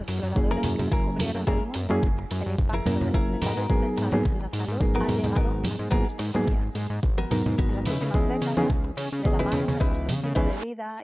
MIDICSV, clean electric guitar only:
0, 0, Header, 1, 3, 480
1, 0, Start_track
1, 0, Key_signature, 5, "minor"
1, 0, Tempo, 555556
1, 1276, Time_signature, 4, 2, 24, 8
1, 9189, End_track
2, 0, Start_track
2, 0, Title_t, "Clean electric guitar"
2, 0, Program_c, 0, 27
2, 442, Note_on_c, 0, 70, 118
2, 443, Note_on_c, 0, 68, 86
2, 447, Note_on_c, 0, 64, 91
2, 619, Note_off_c, 0, 64, 0
2, 619, Note_off_c, 0, 68, 0
2, 620, Note_off_c, 0, 70, 0
2, 791, Note_on_c, 0, 64, 85
2, 796, Note_on_c, 0, 68, 70
2, 803, Note_on_c, 0, 70, 86
2, 1035, Note_off_c, 0, 64, 0
2, 1035, Note_off_c, 0, 68, 0
2, 1036, Note_off_c, 0, 70, 0
2, 1271, Note_on_c, 0, 64, 101
2, 1274, Note_on_c, 0, 68, 84
2, 1280, Note_on_c, 0, 70, 98
2, 1405, Note_off_c, 0, 64, 0
2, 1406, Note_off_c, 0, 68, 0
2, 1407, Note_off_c, 0, 70, 0
2, 2364, Note_on_c, 0, 64, 96
2, 2368, Note_on_c, 0, 68, 78
2, 2370, Note_on_c, 0, 70, 108
2, 2541, Note_off_c, 0, 64, 0
2, 2541, Note_off_c, 0, 68, 0
2, 2543, Note_off_c, 0, 70, 0
2, 2716, Note_on_c, 0, 64, 82
2, 2721, Note_on_c, 0, 68, 69
2, 2725, Note_on_c, 0, 70, 75
2, 2947, Note_off_c, 0, 70, 0
2, 2954, Note_off_c, 0, 68, 0
2, 2955, Note_on_c, 0, 70, 94
2, 2957, Note_off_c, 0, 64, 0
2, 2958, Note_on_c, 0, 66, 67
2, 2960, Note_on_c, 0, 59, 71
2, 3348, Note_off_c, 0, 59, 0
2, 3349, Note_off_c, 0, 66, 0
2, 3349, Note_off_c, 0, 70, 0
2, 4276, Note_on_c, 0, 59, 99
2, 4282, Note_on_c, 0, 70, 109
2, 4283, Note_on_c, 0, 66, 91
2, 4457, Note_off_c, 0, 59, 0
2, 4458, Note_off_c, 0, 66, 0
2, 4459, Note_off_c, 0, 70, 0
2, 4627, Note_on_c, 0, 59, 83
2, 4631, Note_on_c, 0, 66, 71
2, 4638, Note_on_c, 0, 70, 78
2, 4872, Note_off_c, 0, 59, 0
2, 4873, Note_off_c, 0, 66, 0
2, 4874, Note_off_c, 0, 70, 0
2, 5105, Note_on_c, 0, 59, 106
2, 5110, Note_on_c, 0, 66, 91
2, 5113, Note_on_c, 0, 70, 106
2, 5242, Note_off_c, 0, 59, 0
2, 5243, Note_off_c, 0, 66, 0
2, 5243, Note_off_c, 0, 70, 0
2, 6204, Note_on_c, 0, 70, 112
2, 6205, Note_on_c, 0, 66, 90
2, 6207, Note_on_c, 0, 59, 82
2, 6379, Note_off_c, 0, 59, 0
2, 6380, Note_off_c, 0, 66, 0
2, 6381, Note_off_c, 0, 70, 0
2, 6551, Note_on_c, 0, 59, 85
2, 6555, Note_on_c, 0, 66, 72
2, 6561, Note_on_c, 0, 70, 77
2, 6795, Note_off_c, 0, 59, 0
2, 6795, Note_off_c, 0, 66, 0
2, 6795, Note_on_c, 0, 64, 81
2, 6796, Note_off_c, 0, 70, 0
2, 6800, Note_on_c, 0, 71, 89
2, 6802, Note_on_c, 0, 63, 78
2, 7188, Note_off_c, 0, 63, 0
2, 7189, Note_off_c, 0, 64, 0
2, 7189, Note_off_c, 0, 71, 0
2, 8116, Note_on_c, 0, 64, 100
2, 8122, Note_on_c, 0, 71, 113
2, 8123, Note_on_c, 0, 63, 90
2, 8297, Note_off_c, 0, 63, 0
2, 8297, Note_off_c, 0, 64, 0
2, 8298, Note_off_c, 0, 71, 0
2, 8469, Note_on_c, 0, 63, 81
2, 8474, Note_on_c, 0, 71, 94
2, 8478, Note_on_c, 0, 64, 70
2, 8713, Note_off_c, 0, 63, 0
2, 8713, Note_off_c, 0, 64, 0
2, 8714, Note_off_c, 0, 71, 0
2, 8944, Note_on_c, 0, 63, 106
2, 8950, Note_on_c, 0, 71, 107
2, 8954, Note_on_c, 0, 64, 84
2, 9082, Note_off_c, 0, 63, 0
2, 9083, Note_off_c, 0, 64, 0
2, 9083, Note_off_c, 0, 71, 0
2, 9189, End_track
3, 0, Start_track
3, 0, Title_t, "Muted clean electric guitar strokes"
3, 69, Note_on_c, 9, 29, 28
3, 156, Note_off_c, 9, 29, 0
3, 1510, Note_on_c, 9, 29, 81
3, 1596, Note_off_c, 9, 29, 0
3, 1643, Note_on_c, 9, 29, 80
3, 1729, Note_off_c, 9, 29, 0
3, 1756, Note_on_c, 9, 29, 30
3, 1843, Note_off_c, 9, 29, 0
3, 1886, Note_on_c, 9, 29, 29
3, 1972, Note_off_c, 9, 29, 0
3, 1998, Note_on_c, 9, 29, 31
3, 2085, Note_off_c, 9, 29, 0
3, 3435, Note_on_c, 9, 29, 77
3, 3521, Note_off_c, 9, 29, 0
3, 3561, Note_on_c, 9, 29, 78
3, 3648, Note_off_c, 9, 29, 0
3, 3670, Note_on_c, 9, 29, 30
3, 3757, Note_off_c, 9, 29, 0
3, 3799, Note_on_c, 9, 29, 30
3, 3885, Note_off_c, 9, 29, 0
3, 3913, Note_on_c, 9, 29, 30
3, 3999, Note_off_c, 9, 29, 0
3, 5346, Note_on_c, 9, 29, 80
3, 5433, Note_off_c, 9, 29, 0
3, 5480, Note_on_c, 9, 29, 76
3, 5567, Note_off_c, 9, 29, 0
3, 5589, Note_on_c, 9, 29, 30
3, 5675, Note_off_c, 9, 29, 0
3, 5724, Note_on_c, 9, 29, 28
3, 5811, Note_off_c, 9, 29, 0
3, 5834, Note_on_c, 9, 29, 31
3, 5920, Note_off_c, 9, 29, 0
3, 7273, Note_on_c, 9, 29, 94
3, 7359, Note_off_c, 9, 29, 0
3, 7405, Note_on_c, 9, 29, 93
3, 7491, Note_off_c, 9, 29, 0
3, 7515, Note_on_c, 9, 29, 35
3, 7602, Note_off_c, 9, 29, 0
3, 7640, Note_on_c, 9, 29, 30
3, 7726, Note_off_c, 9, 29, 0
3, 7752, Note_on_c, 9, 29, 34
3, 7838, Note_off_c, 9, 29, 0
3, 9189, End_track
0, 0, End_of_file